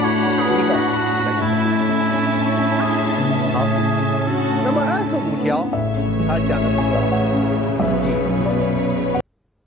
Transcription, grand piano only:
Already playing: A2 D4 F#4
0.04 E4
0.26 D4
0.49 F#4
0.73 E4
0.96 F#4
1.19 D4
1.42 A2
1.65 E4
1.88 C#4
2.11 D4
2.34 C#4
2.57 E4
2.83 D4
3.05 E4
3.29 C#4
3.54 A2
3.78 E4
4.02 C#4
4.27 D4
4.52 C#4
4.76 E4
5.01 D4
5.25 E4
5.50 C#4
5.73 A2 E5
5.97 C#4
6.20 E3
6.43 C#4
6.66 C#5
6.78 G#5
6.90 B4
7.12 C#5 F#5
7.34 C#4
7.57 C#5
7.80 B1 E5
8.03 B3
8.26 F#2
8.45 B3 D5
8.71 B4
8.93 B4
9.14 C#5 F#5

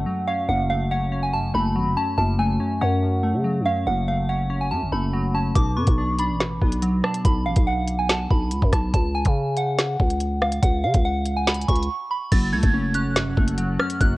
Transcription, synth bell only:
Already playing: F#5
0.28 F5
0.49 F#5
0.70 F5
0.91 F#5
1.23 G#5
1.33 A5
1.55 B5
1.97 A5
2.18 A5
2.39 G#5
2.81 F#5
3.66 F5
3.87 F#5
4.08 F5
4.29 F#5
4.61 G#5
4.71 A5
4.92 B5
5.35 A5
5.56 D6
5.77 C#6
6.19 B5
7.04 A5
7.25 B5
7.46 F5
7.67 F#5
7.99 G#5
8.09 A5
8.31 B5
8.73 A5
8.94 A5
9.15 G#5
9.57 F#5
10.42 F5
10.63 F#5
10.84 F5
11.05 F#5
11.37 G#5
11.47 B5
11.68 C#6
12.11 B5
12.32 A6
12.53 G#6
12.95 F#6
13.80 F6
14.01 F#6

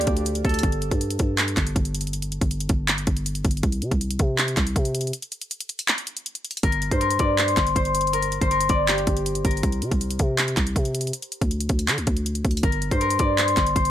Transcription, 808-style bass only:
0.07 D2
0.45 D2
0.63 G1
0.91 G2
1.20 G2
1.57 G1
1.76 G1
2.41 G1
2.70 G1
3.07 G1
3.45 G1
3.63 C2
3.82 C3
3.91 C2
4.20 C3
4.57 C2
4.76 C3
6.63 G1
6.91 G2
7.20 G2
7.57 G1
7.76 G1
8.41 G1
8.70 G1
9.07 G1
9.45 G1
9.63 C2
9.82 C3
9.91 C2
10.20 C3
10.57 C2
10.76 C3
11.41 D2
11.70 D2
11.88 D3
11.98 D2
12.07 D2
12.45 D2
12.63 G1
12.91 G2
13.20 G2
13.57 G1
13.76 G1

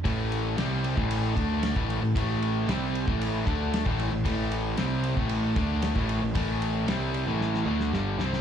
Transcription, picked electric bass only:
0.05 A1
0.58 C2
0.97 A1
1.37 D2
1.76 A1
2.03 A1
2.16 A1
2.68 C2
3.08 A1
3.47 D2
3.86 A1
4.11 A1
4.25 A1
4.78 C2
5.17 A1
5.56 D2
5.96 A1
6.23 A1
6.35 A1
6.88 C2
7.27 A1
7.66 D2
7.92 G1
8.18 C2

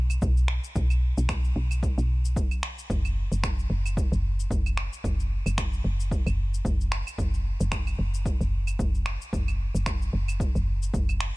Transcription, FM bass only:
Already playing: B1
0.22 B1
0.76 B1
1.18 B1
1.56 B1
1.98 B1
2.36 F#1
2.90 F#1
3.32 F#1
3.70 F#1
4.12 F#1
4.51 F#1
5.04 F#1
5.46 F#1
5.84 F#1
6.26 F#1
6.65 F#1
7.18 F#1
7.61 F#1
7.99 F#1
8.41 F#1
8.79 F#1
9.33 F#1
9.75 F#1
10.13 F#1
10.55 F#1
10.94 F#1

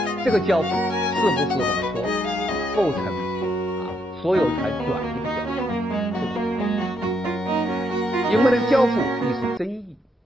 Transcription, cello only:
Already playing: F4
0.29 F#4
0.73 A#4
1.18 F#4
2.05 G#4
2.50 G#4
2.97 F#4
4.35 D#4
4.58 C#4
4.80 B3
5.03 A#3
5.24 D#4
5.46 C#4
5.59 B3
5.69 A#3
5.91 G#3
6.13 F#3
6.36 A#3
6.58 G#3
6.80 F#3
7.02 F#4
7.25 F4
7.47 D#4
7.68 C#4
7.90 F#4
8.13 F4
8.24 D#4
8.34 C#4
8.55 B3
8.76 A#3
8.99 C#4
9.21 B3
9.42 A#3

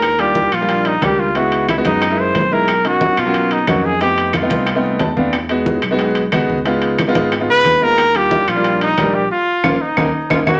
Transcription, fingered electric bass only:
Already playing: D#2
0.52 A#1
1.02 C#2
1.85 F#2
2.35 B1
3.18 B2
3.68 F2
4.50 C2
5.00 E2
5.83 B1
6.33 C#2
7.15 G#1
7.48 C#2
7.65 D#2
8.48 A#1
8.98 A#1
9.64 A#1
9.97 D#2
10.30 D#2
10.47 D#2

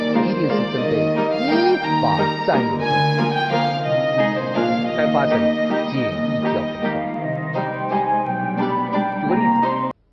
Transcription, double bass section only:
0.82 D#2
1.83 D#2
2.85 D2
3.85 C2
4.55 A#1
4.92 D#2
6.07 D#2
7.20 C2
8.25 B1
9.29 C2

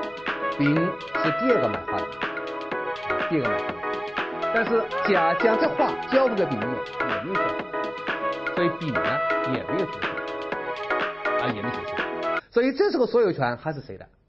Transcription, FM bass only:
0.03 C#2
0.17 G#1
0.42 C#2
0.76 C#2
1.15 G#1
1.74 G#1
1.98 C#2
2.37 G#1
2.71 B1
3.10 F#1
3.93 B1
4.07 F#1
4.32 E2
4.67 E2
5.05 B1
5.64 B1
5.88 E2
6.27 B1
6.37 B1
6.62 C#2
7.00 G#1
7.84 C#2
7.98 G#1
8.22 C#2
8.57 C#2
8.95 G#1
9.54 G#1
9.79 C#2
10.17 G#1
10.52 B1
10.90 F#1
11.74 B1
11.88 F#1
12.12 E2

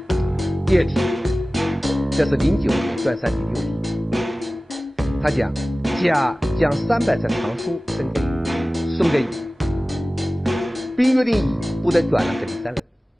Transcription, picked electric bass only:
0.10 F#1
1.54 F#1
1.84 C#2
3.27 A1
4.99 C#2
6.42 A1
7.88 A1
8.16 E2
9.61 F#1
11.33 A1

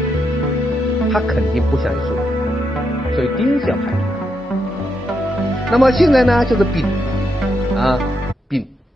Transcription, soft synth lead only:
Already playing: A4
0.14 B4
0.43 B4
1.01 A4
1.59 C#5
2.03 B4
2.47 C#5
2.76 D5
3.05 B4
3.92 C#5
4.51 D5
5.09 E5
5.52 F#5
5.96 E5
6.18 E5
6.25 D5
6.84 C#5
7.42 B4

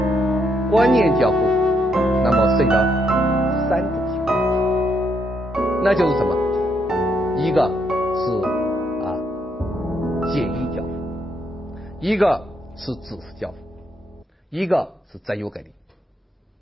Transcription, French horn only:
0.00 D#4
0.40 E4
0.79 F#4
1.95 E4
3.11 C4
3.50 D4
3.90 E4
4.30 F#4
5.57 G#4
6.92 F#4
8.45 D#4

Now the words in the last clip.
观念交付，那么涉及到三种情况，那就是什么？一个是啊简易交付，一个是指示交付，一个是占有改定。